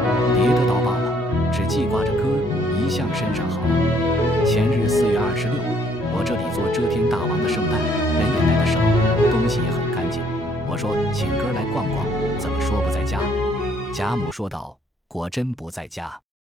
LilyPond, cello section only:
\new Staff \with { instrumentName = "Cello section" } { \clef bass \time 3/4 \key e \major \tempo 4 = 152 b,2~ b,8 r8 | e,4 gis,8 a,8 gis,4 | fis,4. e,8 dis,16 fis,8. | e,4 e,4 a,4 |
b,4 b,4 b,4 | e,4 e,4 e,4 | dis,4 dis,4 dis,4 | e,4 a,4 b,4 |
e,4 e,4 e,4 | \key cis \minor gis'4 fis'4 e'4 | a'4 gis'4 fis'4 | gis'4 fis'4 gis'4 | }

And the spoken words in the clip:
别的倒罢了，只记挂着哥儿一向身上好。前日四月二十六，我这里做遮天大王的圣诞，人也来的少，东西也很干净。我说请哥来逛逛，怎么说不在家？”贾母说道：“果真不在家。”